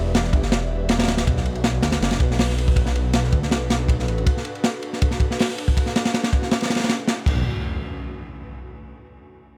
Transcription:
Already playing: detuned saw bass E1
0.15 snare, ride
0.23 snare
0.33 detuned saw bass G1, kick, ride
0.42 snare
0.52 detuned saw bass E1, snare, ride
0.89 snare, ride
0.99 snare, ride
1.03 snare, ride
1.08 detuned saw bass D1, snare, ride
1.17 snare, ride
1.27 detuned saw bass B1, kick, ride, sub drop
1.37 snare
1.45 ride
1.55 ride
1.64 snare, ride
1.82 detuned saw bass D2, snare, ride
1.92 snare, ride
2.01 detuned saw bass F#1, snare, ride
2.11 snare, ride
2.20 detuned saw bass B1, kick, ride
2.31 snare
2.39 snare, open hi-hat
2.50 snare
2.58 ride
2.68 kick
2.76 detuned saw bass B1, kick, ride
2.86 snare
2.95 ride
3.13 snare, ride
3.24 snare
3.32 detuned saw bass D2, kick, ride
3.43 snare
3.51 detuned saw bass B1, snare, ride
3.70 snare, ride
3.88 kick, ride
3.99 snare
4.08 detuned saw bass A1, ride
4.18 ride
4.27 kick, ride
4.37 snare
4.45 ride
4.55 ride
4.64 snare, ride
4.82 ride
4.93 snare
5.02 kick, ride
5.11 snare
5.20 kick, ride
5.31 snare
5.39 snare, open hi-hat
5.49 snare
5.58 ride
5.68 kick
5.77 kick, ride
5.86 snare
5.96 snare, ride
6.05 snare, ride
6.14 snare, ride
6.24 snare, ride
6.33 kick, ride
6.42 snare
6.51 snare, ride
6.61 snare, ride
6.65 snare, ride
6.70 snare, ride
6.75 snare, ride
6.79 snare, ride
6.84 snare, ride
6.89 snare, ride
7.08 snare, ride
7.26 detuned saw bass B1, kick, crash, impact

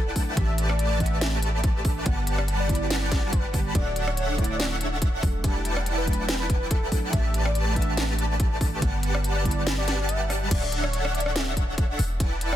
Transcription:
Already playing: 808-style bass E1, synth pluck F#3 A3 D4, supersaw synth E4 B4 D5 F#5 G5 A5, soft synth lead A4, digital synth lead A5
0.15 synth pluck F#3 A3 D4 A4, kick, open hi-hat
0.35 808-style bass A1, synth pluck E3 A3 D4 G4, supersaw synth A3 G4 B4 D5 A5, soft synth lead E5, digital synth lead A5, kick, closed hi-hat
0.58 closed hi-hat
0.69 soft synth lead D5, cross-stick
0.79 closed hi-hat
0.98 synth pluck E3 A3 D4 F#5, supersaw synth A3 G4 B4 D5 A5, soft synth lead E5, digital synth lead A5, kick, closed hi-hat
1.06 closed hi-hat
1.21 snare, closed hi-hat
1.42 closed hi-hat
1.64 kick, closed hi-hat
1.84 synth pluck E3 A3 D4 A4, kick, open hi-hat
2.04 808-style bass G1, synth pluck D3 G3 B3 F#5, supersaw synth G3 G4 B4 F#5 A5, digital synth lead A5, kick, closed hi-hat
2.27 closed hi-hat
2.38 cross-stick
2.48 closed hi-hat
2.60 soft synth lead D5
2.67 synth pluck D3 G3 B3, supersaw synth G3 G4 B4 F#5 A5, digital synth lead A5, kick, closed hi-hat
2.71 synth pluck E4, closed hi-hat
2.90 snare, closed hi-hat
3.02 soft synth lead D5
3.12 supersaw synth G3 G4 B4 F#5 A5, digital synth lead A5, kick, snare, closed hi-hat
3.23 supersaw synth G3 G4 B4 F#5 A5, digital synth lead A5
3.33 soft synth lead B4, kick, closed hi-hat
3.53 synth pluck D3 G3 B3 G4, kick, open hi-hat
3.73 808-style bass D1, synth pluck D3 A3 F#4 A4, supersaw synth D4 A4 C#5 F#5, soft synth lead D5, digital synth lead F#5, kick, closed hi-hat, ride
3.96 closed hi-hat
4.08 soft synth lead C#5, cross-stick
4.17 closed hi-hat
4.36 synth pluck D3 A3 E4 C#5, supersaw synth D4 A4 C#5 E5 F#5, soft synth lead D5, digital synth lead F#5, kick, closed hi-hat
4.44 closed hi-hat
4.60 snare, closed hi-hat
4.81 closed hi-hat
5.02 kick, closed hi-hat
5.22 808-style bass E1, synth pluck F#3 A3 D4 A4, kick, open hi-hat
5.42 synth pluck G3 A3 D4 G4, supersaw synth E4 B4 D5 F#5 G5 A5, digital synth lead A5, kick, closed hi-hat, ride
5.65 closed hi-hat
5.77 cross-stick
5.86 closed hi-hat
5.98 soft synth lead B4
6.05 synth pluck F#3 A3 D4, supersaw synth E4 B4 D5 F#5 G5 A5, digital synth lead A5, kick, closed hi-hat
6.13 closed hi-hat
6.29 snare, closed hi-hat
6.40 soft synth lead B4
6.50 kick, closed hi-hat
6.71 soft synth lead A4, kick, closed hi-hat
6.91 synth pluck F#3 A3 D4 A4, kick, open hi-hat
7.11 808-style bass A1, synth pluck E3 A3 D4, supersaw synth A3 G4 B4 D5 A5, soft synth lead E5, digital synth lead A5, kick, closed hi-hat, ride
7.15 synth pluck G4
7.34 closed hi-hat
7.45 soft synth lead D5, cross-stick
7.55 closed hi-hat
7.74 synth pluck E3 A3 D4 F#5, soft synth lead E5, digital synth lead A5, kick, closed hi-hat
7.82 closed hi-hat
7.97 snare, closed hi-hat
8.19 closed hi-hat
8.40 kick, closed hi-hat
8.60 synth pluck E3 A3 D4 A4, kick, open hi-hat
8.80 808-style bass G1, synth pluck D3 G3 B3 F#5, supersaw synth G3 B4 F#5 A5, digital synth lead A5, kick, closed hi-hat, ride
9.03 closed hi-hat
9.15 cross-stick
9.24 closed hi-hat
9.36 soft synth lead D5
9.43 synth pluck D3 G3 B3 E4, supersaw synth G3 G4 B4 F#5 A5, digital synth lead A5, kick, closed hi-hat
9.51 closed hi-hat
9.67 snare, closed hi-hat
9.78 soft synth lead D5
9.88 supersaw synth G3 G4 B4 F#5 A5, digital synth lead A5, snare, closed hi-hat
9.99 supersaw synth G3 G4 B4 F#5 A5, digital synth lead A5
10.09 soft synth lead E5, closed hi-hat
10.30 cross-stick, open hi-hat
10.51 808-style bass D1, supersaw synth D4 A4 C#5 F#5, soft synth lead D5, digital synth lead F#5, kick, closed hi-hat, crash, ride
10.72 closed hi-hat
10.84 soft synth lead C#5, cross-stick
10.93 closed hi-hat
11.05 cross-stick
11.14 supersaw synth D4 A4 C#5 E5 F#5, soft synth lead D5, digital synth lead F#5, closed hi-hat
11.20 closed hi-hat
11.26 cross-stick
11.36 snare, closed hi-hat
11.57 kick, closed hi-hat
11.78 kick, closed hi-hat
11.99 808-style bass E1, open hi-hat
12.20 supersaw synth E4 B4 D5 F#5 G5 A5, digital synth lead A5, kick, closed hi-hat, ride
12.41 closed hi-hat
12.53 cross-stick

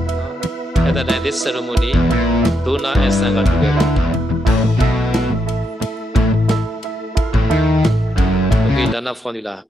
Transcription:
Already playing: picked electric bass E1, overdriven electric guitar E2, tonewheel organ B3 E4 B4 E5
0.07 reed electric piano E4 B4 E5, ride
0.40 reed electric piano E4 B4 E5, muted picked electric bass stroke, muted overdriven electric guitar stroke, ride
0.75 picked electric bass E1, overdriven electric guitar E2, reed electric piano E4 B4 E5, kick, ride
0.92 picked electric bass E1, overdriven electric guitar E2
1.08 reed electric piano E4 B4 E5, snare, ride
1.40 reed electric piano E4 B4 D#5, ride
1.75 reed electric piano E4 B4 E5, tonewheel organ E4 B4, kick, ride
1.94 picked electric bass E1, overdriven electric guitar E2, kick
2.09 picked electric bass A#1, overdriven electric guitar A#2, reed electric piano E4 B4 E5, ride
2.42 picked electric bass E1, overdriven electric guitar E2, reed electric piano E4 B4 E5, snare, ride
2.77 reed electric piano E4 B4 E5, ride
2.95 picked electric bass G1, overdriven electric guitar G2, kick
3.10 reed electric piano E4 B4 E5, ride
3.41 reed electric piano E4 B4 E5
3.46 picked electric bass E1, overdriven electric guitar E2, kick, ride
3.62 picked electric bass D2, overdriven electric guitar D3
3.77 reed electric piano E4 B4 E5, snare, ride
3.96 picked electric bass E1, overdriven electric guitar E2, kick
4.11 picked electric bass E1, overdriven electric guitar E2, reed electric piano E4 B4 E5, ride
4.30 picked electric bass E1, overdriven electric guitar E2
4.45 picked electric bass A1, overdriven electric guitar A2, tonewheel organ A3 E4 A4 E5, reed electric piano E4 A4 E5, kick, crash
4.64 picked electric bass A1, overdriven electric guitar A2
4.79 picked electric bass B1, overdriven electric guitar B2, reed electric piano E4 A4 E5, kick, ride
5.13 reed electric piano E4 A4 E5, snare, ride
5.30 picked electric bass A1, overdriven electric guitar A2
5.46 reed electric piano E4 A4 E5, ride
5.81 reed electric piano E4 A4 E5, muted picked electric bass stroke, muted overdriven electric guitar stroke, ride
6.14 picked electric bass A1, overdriven electric guitar A2, reed electric piano E4 A4 E5, kick, ride
6.31 picked electric bass A1, overdriven electric guitar A2
6.49 reed electric piano E4 A4 E5, snare, ride
6.83 reed electric piano E4 A4 E5, ride
7.15 reed electric piano E4 A4 E5, tonewheel organ F4 A#4 F5, kick, ride
7.34 picked electric bass A1, overdriven electric guitar A2, kick
7.41 tonewheel organ A4 E5
7.50 picked electric bass D#2, overdriven electric guitar D#3, reed electric piano E4 A4 E5, ride
7.83 picked electric bass A1, overdriven electric guitar A2, reed electric piano E4 A4 E5, snare, ride
8.15 picked electric bass F#1, overdriven electric guitar F#2, reed electric piano E4 A4 F#5, kick, ride
8.49 picked electric bass A1, overdriven electric guitar A2, reed electric piano E4 A4 E5, kick, ride
8.69 picked electric bass C#2, overdriven electric guitar C#3
8.84 picked electric bass A1, overdriven electric guitar A2, reed electric piano E4 A4 E5, ride

